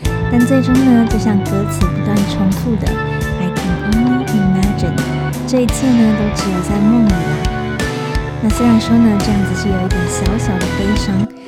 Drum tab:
CC |--------|--------|x-------|--------|
HH |xxxxxxxx|xxxxxxxx|--o-o-o-|o-o-o-o-|
SD |--o---o-|--o---o-|--o---o-|--o---o-|
BD |o--o-o--|o--o-o--|o---oo-o|o---oo-o|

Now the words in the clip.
但最终呢，就像歌词不断重复的 “I can only imagine”，这一切呢，都只有在梦里啦。那虽然说呢，这样子是有一点小小的悲伤，